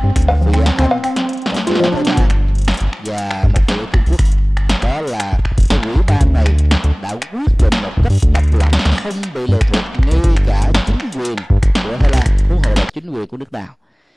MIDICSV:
0, 0, Header, 1, 4, 480
1, 0, Start_track
1, 0, Tempo, 504202
1, 149, Time_signature, 4, 2, 24, 8
1, 12283, End_track
2, 0, Start_track
2, 0, Title_t, "Synth pluck"
2, 0, Program_c, 0, 84
2, 390, Note_on_c, 0, 53, 77
2, 504, Note_off_c, 0, 53, 0
2, 510, Note_on_c, 0, 60, 75
2, 624, Note_off_c, 0, 60, 0
2, 750, Note_on_c, 0, 60, 101
2, 837, Note_off_c, 0, 60, 0
2, 989, Note_on_c, 0, 60, 78
2, 1042, Note_off_c, 0, 60, 0
2, 1469, Note_on_c, 0, 57, 77
2, 1522, Note_off_c, 0, 57, 0
2, 1589, Note_on_c, 0, 65, 82
2, 1677, Note_off_c, 0, 65, 0
2, 1709, Note_on_c, 0, 53, 104
2, 1762, Note_off_c, 0, 53, 0
2, 1829, Note_on_c, 0, 62, 79
2, 1917, Note_off_c, 0, 62, 0
2, 12283, End_track
3, 0, Start_track
3, 0, Title_t, "Analog synth bass"
3, 0, Program_c, 1, 38
3, 30, Note_on_c, 1, 43, 102
3, 105, Note_off_c, 1, 43, 0
3, 150, Note_on_c, 1, 38, 102
3, 677, Note_off_c, 1, 38, 0
3, 750, Note_on_c, 1, 38, 85
3, 825, Note_off_c, 1, 38, 0
3, 2070, Note_on_c, 1, 31, 99
3, 2597, Note_off_c, 1, 31, 0
3, 2669, Note_on_c, 1, 31, 84
3, 2744, Note_off_c, 1, 31, 0
3, 3269, Note_on_c, 1, 43, 85
3, 3344, Note_off_c, 1, 43, 0
3, 3389, Note_on_c, 1, 31, 102
3, 3464, Note_off_c, 1, 31, 0
3, 3749, Note_on_c, 1, 29, 88
3, 3824, Note_off_c, 1, 29, 0
3, 3868, Note_on_c, 1, 36, 102
3, 3944, Note_off_c, 1, 36, 0
3, 3989, Note_on_c, 1, 31, 100
3, 4517, Note_off_c, 1, 31, 0
3, 4589, Note_on_c, 1, 31, 86
3, 4664, Note_off_c, 1, 31, 0
3, 5309, Note_on_c, 1, 29, 96
3, 5384, Note_off_c, 1, 29, 0
3, 5430, Note_on_c, 1, 31, 106
3, 5505, Note_off_c, 1, 31, 0
3, 5790, Note_on_c, 1, 43, 98
3, 5865, Note_off_c, 1, 43, 0
3, 5909, Note_on_c, 1, 38, 99
3, 6437, Note_off_c, 1, 38, 0
3, 6511, Note_on_c, 1, 38, 85
3, 6585, Note_off_c, 1, 38, 0
3, 7110, Note_on_c, 1, 26, 89
3, 7185, Note_off_c, 1, 26, 0
3, 7230, Note_on_c, 1, 38, 98
3, 7305, Note_off_c, 1, 38, 0
3, 7590, Note_on_c, 1, 36, 92
3, 7665, Note_off_c, 1, 36, 0
3, 7710, Note_on_c, 1, 43, 106
3, 7785, Note_off_c, 1, 43, 0
3, 7830, Note_on_c, 1, 38, 100
3, 8357, Note_off_c, 1, 38, 0
3, 8429, Note_on_c, 1, 38, 88
3, 8504, Note_off_c, 1, 38, 0
3, 9030, Note_on_c, 1, 43, 81
3, 9105, Note_off_c, 1, 43, 0
3, 9631, Note_on_c, 1, 36, 92
3, 9705, Note_off_c, 1, 36, 0
3, 9750, Note_on_c, 1, 31, 100
3, 10277, Note_off_c, 1, 31, 0
3, 10350, Note_on_c, 1, 31, 88
3, 10425, Note_off_c, 1, 31, 0
3, 10949, Note_on_c, 1, 43, 90
3, 11024, Note_off_c, 1, 43, 0
3, 11069, Note_on_c, 1, 31, 98
3, 11144, Note_off_c, 1, 31, 0
3, 11429, Note_on_c, 1, 29, 92
3, 11504, Note_off_c, 1, 29, 0
3, 11549, Note_on_c, 1, 36, 105
3, 11624, Note_off_c, 1, 36, 0
3, 11669, Note_on_c, 1, 31, 101
3, 12197, Note_off_c, 1, 31, 0
3, 12283, End_track
4, 0, Start_track
4, 0, Title_t, "Drums"
4, 150, Note_on_c, 9, 26, 54
4, 150, Note_on_c, 9, 36, 111
4, 150, Note_on_c, 9, 42, 64
4, 150, Note_on_c, 9, 46, 81
4, 210, Note_off_c, 9, 42, 0
4, 210, Note_on_c, 9, 42, 36
4, 245, Note_off_c, 9, 36, 0
4, 246, Note_off_c, 9, 26, 0
4, 246, Note_off_c, 9, 46, 0
4, 270, Note_on_c, 9, 56, 83
4, 305, Note_off_c, 9, 42, 0
4, 365, Note_off_c, 9, 56, 0
4, 510, Note_on_c, 9, 26, 53
4, 510, Note_on_c, 9, 42, 51
4, 605, Note_off_c, 9, 26, 0
4, 605, Note_off_c, 9, 42, 0
4, 630, Note_on_c, 9, 38, 116
4, 630, Note_on_c, 9, 42, 64
4, 725, Note_off_c, 9, 38, 0
4, 725, Note_off_c, 9, 42, 0
4, 750, Note_on_c, 9, 26, 81
4, 750, Note_on_c, 9, 42, 37
4, 845, Note_off_c, 9, 26, 0
4, 845, Note_off_c, 9, 42, 0
4, 869, Note_on_c, 9, 56, 81
4, 964, Note_off_c, 9, 56, 0
4, 990, Note_on_c, 9, 26, 54
4, 990, Note_on_c, 9, 46, 59
4, 1085, Note_off_c, 9, 26, 0
4, 1085, Note_off_c, 9, 46, 0
4, 1110, Note_on_c, 9, 38, 65
4, 1110, Note_on_c, 9, 42, 65
4, 1205, Note_off_c, 9, 38, 0
4, 1205, Note_off_c, 9, 42, 0
4, 1230, Note_on_c, 9, 42, 34
4, 1269, Note_off_c, 9, 42, 0
4, 1269, Note_on_c, 9, 42, 29
4, 1309, Note_off_c, 9, 42, 0
4, 1309, Note_on_c, 9, 42, 22
4, 1350, Note_off_c, 9, 42, 0
4, 1350, Note_on_c, 9, 42, 19
4, 1390, Note_off_c, 9, 42, 0
4, 1390, Note_on_c, 9, 38, 74
4, 1390, Note_on_c, 9, 42, 16
4, 1430, Note_off_c, 9, 42, 0
4, 1430, Note_on_c, 9, 42, 13
4, 1470, Note_on_c, 9, 46, 59
4, 1485, Note_off_c, 9, 38, 0
4, 1490, Note_on_c, 9, 38, 76
4, 1525, Note_off_c, 9, 42, 0
4, 1565, Note_off_c, 9, 46, 0
4, 1585, Note_off_c, 9, 38, 0
4, 1590, Note_on_c, 9, 38, 39
4, 1590, Note_on_c, 9, 42, 66
4, 1630, Note_off_c, 9, 38, 0
4, 1630, Note_on_c, 9, 38, 52
4, 1670, Note_off_c, 9, 38, 0
4, 1670, Note_on_c, 9, 38, 67
4, 1685, Note_off_c, 9, 42, 0
4, 1749, Note_off_c, 9, 38, 0
4, 1749, Note_on_c, 9, 38, 91
4, 1845, Note_off_c, 9, 38, 0
4, 1950, Note_on_c, 9, 42, 51
4, 1970, Note_on_c, 9, 38, 104
4, 2045, Note_off_c, 9, 42, 0
4, 2065, Note_off_c, 9, 38, 0
4, 2069, Note_on_c, 9, 36, 119
4, 2070, Note_on_c, 9, 42, 66
4, 2165, Note_off_c, 9, 36, 0
4, 2165, Note_off_c, 9, 42, 0
4, 2190, Note_on_c, 9, 26, 53
4, 2190, Note_on_c, 9, 42, 38
4, 2285, Note_off_c, 9, 26, 0
4, 2285, Note_off_c, 9, 42, 0
4, 2430, Note_on_c, 9, 42, 25
4, 2460, Note_off_c, 9, 42, 0
4, 2460, Note_on_c, 9, 42, 28
4, 2490, Note_off_c, 9, 42, 0
4, 2490, Note_on_c, 9, 42, 30
4, 2519, Note_off_c, 9, 42, 0
4, 2519, Note_on_c, 9, 42, 34
4, 2549, Note_off_c, 9, 42, 0
4, 2549, Note_on_c, 9, 26, 81
4, 2549, Note_on_c, 9, 38, 115
4, 2549, Note_on_c, 9, 42, 69
4, 2580, Note_off_c, 9, 42, 0
4, 2580, Note_on_c, 9, 42, 41
4, 2609, Note_off_c, 9, 42, 0
4, 2609, Note_on_c, 9, 42, 46
4, 2639, Note_off_c, 9, 42, 0
4, 2639, Note_on_c, 9, 42, 47
4, 2644, Note_off_c, 9, 26, 0
4, 2644, Note_off_c, 9, 38, 0
4, 2669, Note_off_c, 9, 42, 0
4, 2669, Note_on_c, 9, 42, 39
4, 2764, Note_off_c, 9, 42, 0
4, 2789, Note_on_c, 9, 26, 52
4, 2884, Note_off_c, 9, 26, 0
4, 2909, Note_on_c, 9, 42, 54
4, 3004, Note_off_c, 9, 42, 0
4, 3029, Note_on_c, 9, 42, 69
4, 3124, Note_off_c, 9, 42, 0
4, 3149, Note_on_c, 9, 26, 80
4, 3244, Note_off_c, 9, 26, 0
4, 3269, Note_on_c, 9, 36, 106
4, 3364, Note_off_c, 9, 36, 0
4, 3389, Note_on_c, 9, 26, 53
4, 3389, Note_on_c, 9, 36, 100
4, 3389, Note_on_c, 9, 42, 55
4, 3484, Note_off_c, 9, 26, 0
4, 3484, Note_off_c, 9, 36, 0
4, 3484, Note_off_c, 9, 42, 0
4, 3508, Note_on_c, 9, 38, 115
4, 3508, Note_on_c, 9, 42, 68
4, 3604, Note_off_c, 9, 38, 0
4, 3604, Note_off_c, 9, 42, 0
4, 3748, Note_on_c, 9, 26, 84
4, 3749, Note_on_c, 9, 36, 118
4, 3844, Note_off_c, 9, 26, 0
4, 3844, Note_off_c, 9, 36, 0
4, 3868, Note_on_c, 9, 46, 35
4, 3928, Note_off_c, 9, 46, 0
4, 3928, Note_on_c, 9, 46, 44
4, 3989, Note_off_c, 9, 46, 0
4, 3989, Note_on_c, 9, 26, 52
4, 3989, Note_on_c, 9, 36, 121
4, 3989, Note_on_c, 9, 42, 69
4, 3989, Note_on_c, 9, 46, 52
4, 4049, Note_off_c, 9, 46, 0
4, 4049, Note_on_c, 9, 46, 62
4, 4084, Note_off_c, 9, 26, 0
4, 4084, Note_off_c, 9, 36, 0
4, 4084, Note_off_c, 9, 42, 0
4, 4109, Note_on_c, 9, 42, 39
4, 4144, Note_off_c, 9, 46, 0
4, 4205, Note_off_c, 9, 42, 0
4, 4349, Note_on_c, 9, 26, 78
4, 4349, Note_on_c, 9, 42, 53
4, 4444, Note_off_c, 9, 26, 0
4, 4444, Note_off_c, 9, 42, 0
4, 4469, Note_on_c, 9, 38, 123
4, 4469, Note_on_c, 9, 42, 68
4, 4564, Note_off_c, 9, 38, 0
4, 4564, Note_off_c, 9, 42, 0
4, 4589, Note_on_c, 9, 26, 55
4, 4589, Note_on_c, 9, 42, 39
4, 4685, Note_off_c, 9, 26, 0
4, 4685, Note_off_c, 9, 42, 0
4, 4829, Note_on_c, 9, 46, 58
4, 4924, Note_off_c, 9, 46, 0
4, 4949, Note_on_c, 9, 26, 80
4, 4949, Note_on_c, 9, 42, 69
4, 5044, Note_off_c, 9, 26, 0
4, 5044, Note_off_c, 9, 42, 0
4, 5069, Note_on_c, 9, 36, 82
4, 5129, Note_off_c, 9, 36, 0
4, 5129, Note_on_c, 9, 36, 67
4, 5189, Note_off_c, 9, 36, 0
4, 5189, Note_on_c, 9, 26, 54
4, 5189, Note_on_c, 9, 36, 56
4, 5249, Note_off_c, 9, 36, 0
4, 5249, Note_on_c, 9, 36, 45
4, 5284, Note_off_c, 9, 26, 0
4, 5309, Note_off_c, 9, 36, 0
4, 5309, Note_on_c, 9, 36, 105
4, 5309, Note_on_c, 9, 42, 51
4, 5333, Note_off_c, 9, 42, 0
4, 5333, Note_on_c, 9, 42, 43
4, 5357, Note_off_c, 9, 42, 0
4, 5357, Note_on_c, 9, 42, 35
4, 5382, Note_off_c, 9, 42, 0
4, 5382, Note_on_c, 9, 42, 28
4, 5405, Note_off_c, 9, 36, 0
4, 5405, Note_off_c, 9, 42, 0
4, 5405, Note_on_c, 9, 42, 23
4, 5429, Note_off_c, 9, 42, 0
4, 5429, Note_on_c, 9, 38, 119
4, 5429, Note_on_c, 9, 42, 67
4, 5524, Note_off_c, 9, 38, 0
4, 5524, Note_off_c, 9, 42, 0
4, 5549, Note_on_c, 9, 26, 77
4, 5644, Note_off_c, 9, 26, 0
4, 5669, Note_on_c, 9, 36, 119
4, 5765, Note_off_c, 9, 36, 0
4, 5789, Note_on_c, 9, 26, 54
4, 5789, Note_on_c, 9, 42, 57
4, 5885, Note_off_c, 9, 26, 0
4, 5885, Note_off_c, 9, 42, 0
4, 5909, Note_on_c, 9, 42, 69
4, 5910, Note_on_c, 9, 36, 125
4, 6005, Note_off_c, 9, 36, 0
4, 6005, Note_off_c, 9, 42, 0
4, 6150, Note_on_c, 9, 26, 79
4, 6150, Note_on_c, 9, 42, 38
4, 6245, Note_off_c, 9, 26, 0
4, 6245, Note_off_c, 9, 42, 0
4, 6270, Note_on_c, 9, 42, 53
4, 6365, Note_off_c, 9, 42, 0
4, 6390, Note_on_c, 9, 26, 52
4, 6390, Note_on_c, 9, 38, 127
4, 6390, Note_on_c, 9, 42, 68
4, 6485, Note_off_c, 9, 26, 0
4, 6485, Note_off_c, 9, 38, 0
4, 6485, Note_off_c, 9, 42, 0
4, 6511, Note_on_c, 9, 42, 40
4, 6606, Note_off_c, 9, 42, 0
4, 6751, Note_on_c, 9, 42, 53
4, 6846, Note_off_c, 9, 42, 0
4, 6870, Note_on_c, 9, 26, 77
4, 6870, Note_on_c, 9, 42, 69
4, 6965, Note_off_c, 9, 26, 0
4, 6965, Note_off_c, 9, 42, 0
4, 7110, Note_on_c, 9, 36, 113
4, 7205, Note_off_c, 9, 36, 0
4, 7230, Note_on_c, 9, 36, 112
4, 7230, Note_on_c, 9, 42, 52
4, 7325, Note_off_c, 9, 36, 0
4, 7325, Note_off_c, 9, 42, 0
4, 7350, Note_on_c, 9, 26, 74
4, 7350, Note_on_c, 9, 38, 124
4, 7350, Note_on_c, 9, 42, 69
4, 7445, Note_off_c, 9, 26, 0
4, 7445, Note_off_c, 9, 38, 0
4, 7445, Note_off_c, 9, 42, 0
4, 7590, Note_on_c, 9, 36, 113
4, 7614, Note_off_c, 9, 36, 0
4, 7614, Note_on_c, 9, 36, 94
4, 7638, Note_off_c, 9, 36, 0
4, 7638, Note_on_c, 9, 36, 78
4, 7662, Note_off_c, 9, 36, 0
4, 7662, Note_on_c, 9, 36, 63
4, 7686, Note_off_c, 9, 36, 0
4, 7686, Note_on_c, 9, 36, 52
4, 7710, Note_on_c, 9, 46, 35
4, 7734, Note_off_c, 9, 46, 0
4, 7734, Note_on_c, 9, 46, 42
4, 7758, Note_off_c, 9, 46, 0
4, 7758, Note_on_c, 9, 46, 51
4, 7781, Note_off_c, 9, 36, 0
4, 7782, Note_off_c, 9, 46, 0
4, 7782, Note_on_c, 9, 46, 59
4, 7806, Note_off_c, 9, 46, 0
4, 7806, Note_on_c, 9, 46, 67
4, 7830, Note_on_c, 9, 36, 123
4, 7830, Note_on_c, 9, 42, 65
4, 7901, Note_off_c, 9, 46, 0
4, 7925, Note_off_c, 9, 36, 0
4, 7925, Note_off_c, 9, 42, 0
4, 7951, Note_on_c, 9, 26, 75
4, 7951, Note_on_c, 9, 42, 34
4, 7990, Note_off_c, 9, 42, 0
4, 7990, Note_on_c, 9, 42, 28
4, 8030, Note_off_c, 9, 42, 0
4, 8030, Note_on_c, 9, 42, 22
4, 8046, Note_off_c, 9, 26, 0
4, 8070, Note_off_c, 9, 42, 0
4, 8070, Note_on_c, 9, 42, 19
4, 8110, Note_off_c, 9, 42, 0
4, 8110, Note_on_c, 9, 42, 16
4, 8150, Note_off_c, 9, 42, 0
4, 8150, Note_on_c, 9, 42, 13
4, 8190, Note_off_c, 9, 42, 0
4, 8190, Note_on_c, 9, 26, 47
4, 8190, Note_on_c, 9, 42, 51
4, 8220, Note_off_c, 9, 26, 0
4, 8220, Note_on_c, 9, 26, 38
4, 8250, Note_off_c, 9, 26, 0
4, 8250, Note_on_c, 9, 26, 33
4, 8280, Note_off_c, 9, 26, 0
4, 8280, Note_on_c, 9, 26, 26
4, 8285, Note_off_c, 9, 42, 0
4, 8310, Note_off_c, 9, 26, 0
4, 8310, Note_on_c, 9, 26, 21
4, 8310, Note_on_c, 9, 38, 116
4, 8310, Note_on_c, 9, 42, 66
4, 8340, Note_off_c, 9, 26, 0
4, 8340, Note_on_c, 9, 26, 18
4, 8370, Note_off_c, 9, 26, 0
4, 8370, Note_off_c, 9, 38, 0
4, 8370, Note_on_c, 9, 26, 14
4, 8370, Note_on_c, 9, 38, 96
4, 8400, Note_off_c, 9, 26, 0
4, 8400, Note_on_c, 9, 26, 12
4, 8405, Note_off_c, 9, 42, 0
4, 8430, Note_off_c, 9, 38, 0
4, 8430, Note_on_c, 9, 38, 80
4, 8430, Note_on_c, 9, 42, 37
4, 8489, Note_off_c, 9, 38, 0
4, 8489, Note_on_c, 9, 38, 67
4, 8495, Note_off_c, 9, 26, 0
4, 8525, Note_off_c, 9, 42, 0
4, 8550, Note_on_c, 9, 26, 73
4, 8584, Note_off_c, 9, 38, 0
4, 8645, Note_off_c, 9, 26, 0
4, 8670, Note_on_c, 9, 46, 63
4, 8765, Note_off_c, 9, 46, 0
4, 8790, Note_on_c, 9, 26, 50
4, 8790, Note_on_c, 9, 42, 65
4, 8885, Note_off_c, 9, 26, 0
4, 8885, Note_off_c, 9, 42, 0
4, 9150, Note_on_c, 9, 26, 73
4, 9150, Note_on_c, 9, 36, 111
4, 9150, Note_on_c, 9, 42, 50
4, 9245, Note_off_c, 9, 26, 0
4, 9245, Note_off_c, 9, 36, 0
4, 9245, Note_off_c, 9, 42, 0
4, 9270, Note_on_c, 9, 38, 122
4, 9270, Note_on_c, 9, 42, 64
4, 9365, Note_off_c, 9, 38, 0
4, 9365, Note_off_c, 9, 42, 0
4, 9390, Note_on_c, 9, 26, 22
4, 9470, Note_off_c, 9, 26, 0
4, 9470, Note_on_c, 9, 26, 30
4, 9510, Note_on_c, 9, 36, 121
4, 9550, Note_off_c, 9, 26, 0
4, 9550, Note_on_c, 9, 26, 39
4, 9605, Note_off_c, 9, 36, 0
4, 9630, Note_on_c, 9, 42, 51
4, 9645, Note_off_c, 9, 26, 0
4, 9725, Note_off_c, 9, 42, 0
4, 9750, Note_on_c, 9, 36, 120
4, 9750, Note_on_c, 9, 42, 64
4, 9845, Note_off_c, 9, 36, 0
4, 9845, Note_off_c, 9, 42, 0
4, 9870, Note_on_c, 9, 26, 50
4, 9870, Note_on_c, 9, 42, 35
4, 9965, Note_off_c, 9, 26, 0
4, 9965, Note_off_c, 9, 42, 0
4, 10110, Note_on_c, 9, 42, 52
4, 10205, Note_off_c, 9, 42, 0
4, 10230, Note_on_c, 9, 26, 78
4, 10230, Note_on_c, 9, 38, 122
4, 10230, Note_on_c, 9, 42, 66
4, 10325, Note_off_c, 9, 26, 0
4, 10325, Note_off_c, 9, 38, 0
4, 10325, Note_off_c, 9, 42, 0
4, 10350, Note_on_c, 9, 42, 37
4, 10445, Note_off_c, 9, 42, 0
4, 10470, Note_on_c, 9, 26, 48
4, 10565, Note_off_c, 9, 26, 0
4, 10590, Note_on_c, 9, 42, 50
4, 10686, Note_off_c, 9, 42, 0
4, 10710, Note_on_c, 9, 42, 65
4, 10805, Note_off_c, 9, 42, 0
4, 10830, Note_on_c, 9, 26, 74
4, 10925, Note_off_c, 9, 26, 0
4, 10950, Note_on_c, 9, 36, 108
4, 11045, Note_off_c, 9, 36, 0
4, 11070, Note_on_c, 9, 26, 48
4, 11070, Note_on_c, 9, 36, 106
4, 11070, Note_on_c, 9, 42, 49
4, 11165, Note_off_c, 9, 36, 0
4, 11166, Note_off_c, 9, 26, 0
4, 11166, Note_off_c, 9, 42, 0
4, 11190, Note_on_c, 9, 38, 120
4, 11190, Note_on_c, 9, 42, 62
4, 11285, Note_off_c, 9, 38, 0
4, 11285, Note_off_c, 9, 42, 0
4, 11430, Note_on_c, 9, 26, 35
4, 11430, Note_on_c, 9, 36, 114
4, 11470, Note_off_c, 9, 26, 0
4, 11470, Note_on_c, 9, 26, 40
4, 11510, Note_off_c, 9, 26, 0
4, 11510, Note_on_c, 9, 26, 48
4, 11525, Note_off_c, 9, 36, 0
4, 11550, Note_off_c, 9, 26, 0
4, 11550, Note_on_c, 9, 26, 53
4, 11550, Note_on_c, 9, 46, 84
4, 11590, Note_off_c, 9, 26, 0
4, 11590, Note_on_c, 9, 26, 59
4, 11630, Note_off_c, 9, 26, 0
4, 11630, Note_on_c, 9, 26, 67
4, 11645, Note_off_c, 9, 46, 0
4, 11669, Note_on_c, 9, 36, 116
4, 11670, Note_off_c, 9, 26, 0
4, 11670, Note_on_c, 9, 26, 51
4, 11670, Note_on_c, 9, 42, 63
4, 11765, Note_off_c, 9, 26, 0
4, 11765, Note_off_c, 9, 36, 0
4, 11765, Note_off_c, 9, 42, 0
4, 11790, Note_on_c, 9, 42, 35
4, 11885, Note_off_c, 9, 42, 0
4, 12030, Note_on_c, 9, 26, 78
4, 12030, Note_on_c, 9, 42, 50
4, 12125, Note_off_c, 9, 26, 0
4, 12125, Note_off_c, 9, 42, 0
4, 12150, Note_on_c, 9, 38, 116
4, 12150, Note_on_c, 9, 42, 63
4, 12245, Note_off_c, 9, 38, 0
4, 12245, Note_off_c, 9, 42, 0
4, 12283, End_track
0, 0, End_of_file